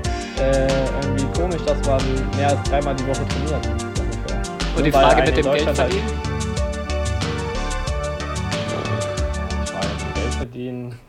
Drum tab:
CC |x---------------|----------------|----------------|----------------|
HH |x-x-x-x-x-x-x-o-|x-x-x-x-x-x-x-o-|x-x-x-x-x-x-x-o-|x-x-x-x-x-x-x-o-|
SH |xx-xxx-xxx-xxx-x|xx-xxx-xxx-xxx-x|xx-xxx-xxx-xxx-x|xx-xxx-xxx-xxx-x|
CP |----x-------x---|----x-------x---|----x-------x---|----x-------x---|
SD |----o-------o---|----o-------o---|----o-------o---|----o-------o---|
T2 |------o----o----|---o--o---------|------o----o----|---o--o---------|
BD |o-------o-------|o-------o-------|o-------o-------|o-------o-------|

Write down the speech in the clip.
äh, irgendwie komisch, dass man mehr als dreimal die Woche trainiert, so ungefähr. Und die Nur weil Frage mit dem Geld Deutschland halt- verdienen? Ja, die Frage mit dem Geld verdienen.